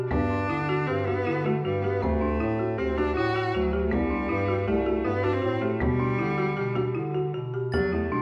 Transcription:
0.09 G2 B3 D4, frame drum
0.30 D4
0.49 D3 E4, frame drum
0.69 F#4
0.86 G2 C4 G4
1.06 B3 F#4, frame drum
1.27 D3 E4
1.44 A3 F#4, frame drum
1.64 G2 G3 F#4, frame drum
1.82 B3 G4
2.01 D2 A3 C4, frame drum
2.21 D4
2.40 A2 E4, frame drum
2.59 F#4, frame drum
2.77 D2 C4 G4
2.97 D4 F#4, frame drum
3.16 A2 E4 F#4
3.36 F#4, frame drum
3.54 D2 F#3 F#4
3.73 G4
3.87 A3
3.91 C2 G3 B3, frame drum
4.10 D4
4.29 G2 E4, frame drum
4.48 F#4, frame drum
4.67 C2 A3 G4
4.86 F#4, frame drum
5.05 G2 B3 E4
5.23 D4 F#4, frame drum
5.33 C4
5.42 A2 F#4, frame drum
5.61 A3 G4
5.80 B2 G3 B3, frame drum
6.00 D4, frame drum
6.19 D3 E4, frame drum
6.38 F#4
6.57 B2 G4
6.75 F#4, frame drum
6.95 D3 E4
7.15 F#4, frame drum
7.34 B2 F#4
7.54 G4
7.72 E2 F#3 G4 A6, frame drum
7.93 A3 E4
8.12 B2 G3 D4, frame drum

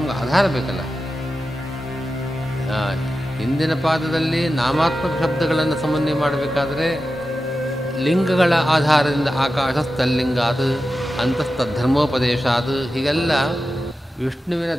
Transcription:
Already playing: C2 C3 F3 F5
4.68 C5
4.74 A#4
5.83 C5
5.94 C#5
7.01 C5
8.14 A#4
9.33 B4
13.16 F3

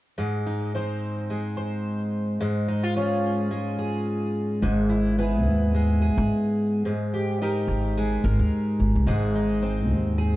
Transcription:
0.18 G#2
0.46 D#4
0.75 C4 D#4 C5
1.30 G#3
1.57 C5
2.41 G#2
2.68 D#4
2.83 F4
2.96 C#4 F4 G#4
3.51 G#3
3.79 G#4
4.62 G#1 G#2
4.90 E4
5.18 B3 E4 G#4
5.46 D#2
5.75 G#3
6.02 G#4
6.18 G#1
6.85 G#2
7.14 G4
7.42 D#4 G4 A#4
7.68 G#1
7.97 G#3
8.24 G#1 A#4
8.39 D#2
8.80 G#1
8.95 C2
9.07 G#1 G#2 G#4
9.35 D#4
9.62 C4
9.91 D#2
10.18 G#4

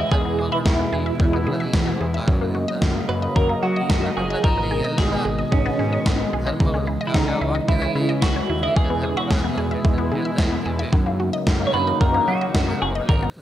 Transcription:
Already playing: E3 G#3
0.00 E4
0.11 E2 B2 E3 E4 G#4, kick
0.25 B3
0.39 G#4
0.52 E4 E5
0.66 E2 E3 E4, kick, snare
0.79 B3
0.93 E2 G#4
1.06 E5
1.20 E2 E3, kick
1.33 B3
1.47 E3 G#4
1.60 E5
1.73 E2 E3, kick, snare
1.87 B3
2.01 E2 G#4
2.14 E5
2.28 F#2 C#3 D#3 F#3 A#3 D#5, kick
2.41 A#3
2.55 F#4
2.68 D#5
2.82 F#2 D#3, kick, snare
2.95 A#3
3.09 F#2 F#4 B4
3.22 D#5
3.36 F#2 D#3 A#4, kick
3.49 A#3
3.63 F#3 F#4
3.76 D#5
3.90 F#2 D#3, kick, snare
4.03 A#3
4.17 F#1 F#4 G#4
4.30 D#5
4.44 G#1 B2 D#3 G#3 A#4, kick
4.57 B3
4.71 G#4
4.84 D#5
4.98 G#1 D#3 G#4, kick, snare
5.11 B3
5.25 G#1 G#4
5.38 D#5
5.52 G#1 D#3 C#4, kick
5.66 B3
5.79 G#2 G#4
5.93 D#5
6.06 G#1 D#3, kick, snare
6.20 B3
6.33 B1 G#4
6.47 D#5
6.60 C#2 C#3 D#3 E3, kick
6.74 C#4
6.87 E4
7.01 D#5
7.07 E4
7.14 C#2 D#3 D#4, kick, snare
7.28 C#4
7.41 C#2 E4
7.55 D#5
7.68 C#2 D#3 E4, kick
7.82 C#4
7.95 C#3 E4
8.09 D#5
8.22 C#2 D#3 F#4, kick, snare
8.36 C#4
8.49 D#2 E4
8.63 E4 D#5
8.76 E2 B2 E3 G#3 E4 G#4, kick
8.90 B3
9.04 G#4
9.17 F#4 E5
9.31 E2 E3 G#4, kick, snare
9.44 B3
9.57 E2 G#4
9.71 E5
9.85 E2 E3, kick
9.98 B3
10.11 E3 G#4
10.25 E5
10.38 E2 E3, kick, snare
10.52 B3
10.66 E2 G#4
10.79 E5
10.93 F#2 C#3 D#3 F#3 A#3 D#4, kick
11.06 A#3
11.20 F#4
11.33 D#5
11.47 F#2 D#3, kick, snare
11.60 A#3
11.67 C#5
11.74 F#2 F#4 B4
11.87 D#5
12.01 F#2 D#3 A#4, kick
12.14 A#3
12.28 F#3 F#4
12.41 D#5
12.55 F#2 D#3, kick, snare
12.68 A#3
12.82 F#1 F#4 G#4
12.95 D#5
13.09 G#1 B2 D#3 G#3 D#4 A#4, kick
13.22 B3

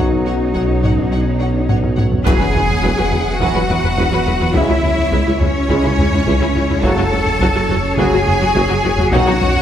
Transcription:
Already playing: B1 F#3 C#4 D#4 F#4 C#5
0.00 B2
0.12 taiko low-mid
0.26 F#3 C#5 F#5
0.54 B1 F#3 C#5 F#5, taiko
0.83 F#3 C#5 F#5, taiko low-mid
0.98 taiko
1.12 B1 F#3 C#5 F#5
1.40 F#3 C#5 F#5
1.69 B1 F#3 C#5 F#5, taiko low-mid
1.84 taiko low-mid
1.97 F#3 C#5 F#5, taiko low-mid
2.12 taiko low
2.26 E1 E2 E3 F#3 B3 F#4 G#4 B4 E5 F#5 G#5, taiko, impact
2.41 E2 F#3 B4
2.54 E1 E2 F#3 B4, taiko low
2.70 taiko low
2.83 E1 E2 F#3 B4, taiko
2.98 E2 F#3 B4
3.12 E1 E2 F#3 B4, taiko low
3.40 E1 E2 E3 F#3 B3 F#4 B4 F#5, taiko
3.55 E2 F#3 B4
3.69 E1 E2 F#3 B4, taiko low
3.83 E2 F#3 B4, taiko low
3.98 E1 E2 F#3 B4, taiko
4.12 E2 F#3 B4
4.26 E1 E2 F#3 B4, taiko low
4.40 E2 F#3 B4, taiko low
4.54 C#2 C#3 G#3 C#4 E4 C#5 E5, taiko
4.69 C#2 G#3 E4
4.83 C#2 G#3 E4, taiko low
4.98 taiko low
5.12 C#2 G#3 E4, taiko
5.26 C#2 G#3 E4
5.40 C#2 G#3 C#4 E4 C#5, taiko low
5.69 C#2 C#3 G#3 C#4 E4, taiko
5.84 C#2 G#3 E4
5.98 C#2 G#3 E4, taiko low
6.11 C#2 G#3 E4, taiko low
6.26 C#2 G#3 E4, taiko
6.40 C#2 G#3 E4
6.55 C#2 G#3 E4, taiko low
6.69 C#2 G#3 E4, taiko low
6.83 F#1 C#3 F#3 C#4 F#4 A4 A5, taiko
6.98 F#1 F#3 F#4
7.11 F#1 F#3 F#4, taiko low
7.26 taiko low
7.40 F#1 F#3 F#4, taiko
7.55 F#1 F#3 F#4
7.69 F#1 F#3 F#4, taiko low
7.97 F#1 C#3 F#3 C#4 F#4 G#4 G#5, taiko
8.12 F#1 F#3 F#4
8.26 F#1 F#3 F#4, taiko low
8.41 F#1 F#3 F#4, taiko low
8.55 F#1 F#3 F#4, taiko
8.69 F#1 F#3 F#4
8.83 F#1 F#3 F#4, taiko low
8.98 F#1 F#3 F#4, taiko low
9.11 B1 D#3 F#3 C#4 D#4 F#4 C#5 F#5, taiko
9.27 B1 F#3 D#4
9.40 B1 F#3 D#4, taiko low
9.55 taiko low

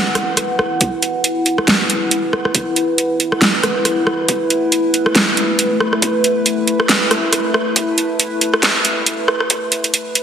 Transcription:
Already playing: E4 B4 F#5
0.15 cross-stick, closed hi-hat
0.37 cross-stick, closed hi-hat
0.59 cross-stick
0.81 kick, closed hi-hat
1.03 closed hi-hat
1.24 closed hi-hat
1.46 closed hi-hat
1.58 cross-stick
1.68 snare, closed hi-hat
1.90 closed hi-hat
2.11 closed hi-hat
2.33 cross-stick
2.45 cross-stick
2.55 kick, closed hi-hat
2.76 closed hi-hat
2.98 closed hi-hat
3.20 closed hi-hat
3.32 cross-stick
3.42 snare, closed hi-hat
3.63 cross-stick, closed hi-hat
3.85 cross-stick, closed hi-hat
4.07 cross-stick
4.28 A3, kick, closed hi-hat
4.50 closed hi-hat
4.72 closed hi-hat
4.94 closed hi-hat
5.06 cross-stick
5.15 snare, closed hi-hat
5.37 closed hi-hat
5.59 closed hi-hat
5.80 cross-stick
5.93 cross-stick
6.02 kick, closed hi-hat
6.24 closed hi-hat
6.46 closed hi-hat
6.68 closed hi-hat
6.80 cross-stick
6.89 snare, closed hi-hat
7.11 cross-stick, closed hi-hat
7.33 cross-stick, closed hi-hat
7.54 cross-stick
7.76 kick, closed hi-hat
7.98 closed hi-hat
8.20 closed hi-hat
8.41 closed hi-hat
8.54 cross-stick
8.63 snare, closed hi-hat
8.85 closed hi-hat
9.06 closed hi-hat
9.28 cross-stick
9.40 cross-stick
9.50 kick, closed hi-hat
9.72 closed hi-hat
9.84 closed hi-hat
9.94 closed hi-hat
10.15 closed hi-hat

